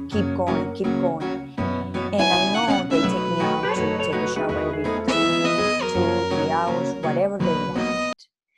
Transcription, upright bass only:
0, 0, Header, 1, 2, 480
1, 0, Start_track
1, 0, Key_signature, 5, "major"
1, 0, Tempo, 364078
1, 157, Time_signature, 4, 2, 24, 8
1, 10717, End_track
2, 0, Start_track
2, 0, Title_t, "Upright bass"
2, 0, Program_c, 0, 32
2, 162, Note_on_c, 0, 42, 93
2, 927, Note_off_c, 0, 42, 0
2, 1123, Note_on_c, 0, 37, 76
2, 1888, Note_off_c, 0, 37, 0
2, 2081, Note_on_c, 0, 42, 93
2, 2847, Note_off_c, 0, 42, 0
2, 3034, Note_on_c, 0, 37, 74
2, 3802, Note_off_c, 0, 37, 0
2, 3990, Note_on_c, 0, 35, 100
2, 4760, Note_off_c, 0, 35, 0
2, 4953, Note_on_c, 0, 30, 80
2, 5721, Note_off_c, 0, 30, 0
2, 5920, Note_on_c, 0, 40, 99
2, 6685, Note_off_c, 0, 40, 0
2, 6878, Note_on_c, 0, 39, 83
2, 7284, Note_off_c, 0, 39, 0
2, 7352, Note_on_c, 0, 40, 86
2, 7760, Note_off_c, 0, 40, 0
2, 7833, Note_on_c, 0, 42, 89
2, 8602, Note_off_c, 0, 42, 0
2, 8792, Note_on_c, 0, 37, 76
2, 9562, Note_off_c, 0, 37, 0
2, 9752, Note_on_c, 0, 35, 86
2, 10524, Note_off_c, 0, 35, 0
2, 10717, End_track
0, 0, End_of_file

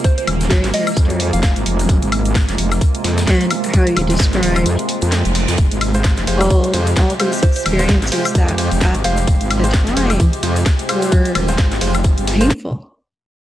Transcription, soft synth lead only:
0, 0, Header, 1, 2, 480
1, 0, Start_track
1, 0, Key_signature, -4, "minor"
1, 0, Tempo, 461538
1, 46, Time_signature, 4, 2, 24, 8
1, 13056, End_track
2, 0, Start_track
2, 0, Title_t, "Soft synth lead"
2, 0, Program_c, 0, 80
2, 45, Note_on_c, 0, 72, 90
2, 134, Note_off_c, 0, 72, 0
2, 184, Note_on_c, 0, 72, 78
2, 249, Note_off_c, 0, 72, 0
2, 767, Note_on_c, 0, 75, 94
2, 928, Note_off_c, 0, 75, 0
2, 1385, Note_on_c, 0, 77, 92
2, 1449, Note_off_c, 0, 77, 0
2, 1484, Note_on_c, 0, 77, 81
2, 1574, Note_off_c, 0, 77, 0
2, 7724, Note_on_c, 0, 72, 90
2, 7813, Note_off_c, 0, 72, 0
2, 7865, Note_on_c, 0, 72, 76
2, 7929, Note_off_c, 0, 72, 0
2, 9404, Note_on_c, 0, 77, 97
2, 9885, Note_off_c, 0, 77, 0
2, 13056, End_track
0, 0, End_of_file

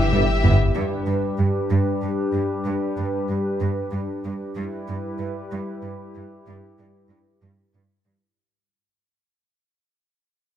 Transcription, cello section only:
0, 0, Header, 1, 2, 480
1, 0, Start_track
1, 0, Key_signature, 1, "minor"
1, 0, Tempo, 634921
1, 573, Time_signature, 6, 3, 24, 8
1, 7986, End_track
2, 0, Start_track
2, 0, Title_t, "Cello section"
2, 0, Program_c, 0, 48
2, 94, Note_on_c, 0, 43, 30
2, 154, Note_off_c, 0, 43, 0
2, 332, Note_on_c, 0, 43, 29
2, 393, Note_off_c, 0, 43, 0
2, 572, Note_on_c, 0, 43, 52
2, 633, Note_off_c, 0, 43, 0
2, 808, Note_on_c, 0, 43, 37
2, 869, Note_off_c, 0, 43, 0
2, 1051, Note_on_c, 0, 43, 37
2, 1112, Note_off_c, 0, 43, 0
2, 1291, Note_on_c, 0, 43, 54
2, 1351, Note_off_c, 0, 43, 0
2, 1533, Note_on_c, 0, 43, 34
2, 1593, Note_off_c, 0, 43, 0
2, 1770, Note_on_c, 0, 43, 35
2, 1830, Note_off_c, 0, 43, 0
2, 2008, Note_on_c, 0, 43, 48
2, 2069, Note_off_c, 0, 43, 0
2, 2250, Note_on_c, 0, 43, 35
2, 2310, Note_off_c, 0, 43, 0
2, 2489, Note_on_c, 0, 43, 36
2, 2549, Note_off_c, 0, 43, 0
2, 2727, Note_on_c, 0, 43, 53
2, 2788, Note_off_c, 0, 43, 0
2, 2966, Note_on_c, 0, 43, 37
2, 3026, Note_off_c, 0, 43, 0
2, 3210, Note_on_c, 0, 43, 35
2, 3270, Note_off_c, 0, 43, 0
2, 3449, Note_on_c, 0, 43, 53
2, 3509, Note_off_c, 0, 43, 0
2, 3691, Note_on_c, 0, 43, 40
2, 3751, Note_off_c, 0, 43, 0
2, 3931, Note_on_c, 0, 43, 37
2, 3991, Note_off_c, 0, 43, 0
2, 4171, Note_on_c, 0, 43, 61
2, 4232, Note_off_c, 0, 43, 0
2, 4411, Note_on_c, 0, 43, 38
2, 4471, Note_off_c, 0, 43, 0
2, 4654, Note_on_c, 0, 43, 38
2, 4715, Note_off_c, 0, 43, 0
2, 4892, Note_on_c, 0, 43, 56
2, 4952, Note_off_c, 0, 43, 0
2, 5131, Note_on_c, 0, 43, 40
2, 5191, Note_off_c, 0, 43, 0
2, 5368, Note_on_c, 0, 43, 36
2, 5428, Note_off_c, 0, 43, 0
2, 5609, Note_on_c, 0, 43, 49
2, 5670, Note_off_c, 0, 43, 0
2, 5851, Note_on_c, 0, 43, 35
2, 5911, Note_off_c, 0, 43, 0
2, 6090, Note_on_c, 0, 43, 30
2, 6151, Note_off_c, 0, 43, 0
2, 7986, End_track
0, 0, End_of_file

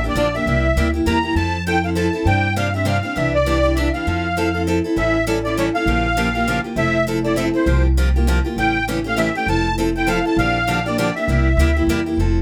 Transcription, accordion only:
0, 0, Header, 1, 2, 480
1, 0, Start_track
1, 0, Key_signature, -1, "major"
1, 0, Tempo, 300601
1, 730, Time_signature, 3, 2, 24, 8
1, 19823, End_track
2, 0, Start_track
2, 0, Title_t, "Accordion"
2, 0, Program_c, 0, 21
2, 125, Note_on_c, 0, 74, 85
2, 564, Note_on_c, 0, 76, 89
2, 565, Note_off_c, 0, 74, 0
2, 1445, Note_off_c, 0, 76, 0
2, 1707, Note_on_c, 0, 82, 96
2, 2145, Note_off_c, 0, 82, 0
2, 2177, Note_on_c, 0, 81, 103
2, 2620, Note_off_c, 0, 81, 0
2, 2666, Note_on_c, 0, 79, 98
2, 2947, Note_on_c, 0, 77, 81
2, 2951, Note_off_c, 0, 79, 0
2, 3032, Note_off_c, 0, 77, 0
2, 3145, Note_on_c, 0, 81, 82
2, 3623, Note_on_c, 0, 79, 96
2, 3632, Note_off_c, 0, 81, 0
2, 4063, Note_off_c, 0, 79, 0
2, 4108, Note_on_c, 0, 77, 89
2, 4364, Note_off_c, 0, 77, 0
2, 4393, Note_on_c, 0, 76, 74
2, 4566, Note_off_c, 0, 76, 0
2, 4584, Note_on_c, 0, 77, 76
2, 5044, Note_on_c, 0, 76, 89
2, 5071, Note_off_c, 0, 77, 0
2, 5311, Note_off_c, 0, 76, 0
2, 5342, Note_on_c, 0, 74, 99
2, 5992, Note_on_c, 0, 76, 79
2, 6033, Note_off_c, 0, 74, 0
2, 6264, Note_off_c, 0, 76, 0
2, 6291, Note_on_c, 0, 77, 79
2, 7383, Note_off_c, 0, 77, 0
2, 7945, Note_on_c, 0, 76, 100
2, 8383, Note_off_c, 0, 76, 0
2, 8690, Note_on_c, 0, 74, 90
2, 8892, Note_off_c, 0, 74, 0
2, 8915, Note_on_c, 0, 73, 79
2, 9037, Note_off_c, 0, 73, 0
2, 9180, Note_on_c, 0, 77, 101
2, 10550, Note_off_c, 0, 77, 0
2, 10824, Note_on_c, 0, 76, 109
2, 11261, Note_off_c, 0, 76, 0
2, 11572, Note_on_c, 0, 74, 77
2, 11752, Note_off_c, 0, 74, 0
2, 11762, Note_on_c, 0, 76, 86
2, 11891, Note_off_c, 0, 76, 0
2, 12060, Note_on_c, 0, 72, 73
2, 12501, Note_off_c, 0, 72, 0
2, 13708, Note_on_c, 0, 79, 97
2, 14143, Note_off_c, 0, 79, 0
2, 14498, Note_on_c, 0, 77, 92
2, 14656, Note_off_c, 0, 77, 0
2, 14656, Note_on_c, 0, 76, 91
2, 14942, Note_off_c, 0, 76, 0
2, 14959, Note_on_c, 0, 79, 77
2, 15144, Note_off_c, 0, 79, 0
2, 15156, Note_on_c, 0, 81, 107
2, 15587, Note_off_c, 0, 81, 0
2, 15921, Note_on_c, 0, 79, 82
2, 16105, Note_off_c, 0, 79, 0
2, 16106, Note_on_c, 0, 77, 86
2, 16360, Note_off_c, 0, 77, 0
2, 16386, Note_on_c, 0, 81, 80
2, 16560, Note_off_c, 0, 81, 0
2, 16578, Note_on_c, 0, 77, 103
2, 17355, Note_on_c, 0, 74, 80
2, 17359, Note_off_c, 0, 77, 0
2, 17519, Note_off_c, 0, 74, 0
2, 17543, Note_on_c, 0, 74, 76
2, 17800, Note_off_c, 0, 74, 0
2, 17808, Note_on_c, 0, 76, 79
2, 18902, Note_off_c, 0, 76, 0
2, 19823, End_track
0, 0, End_of_file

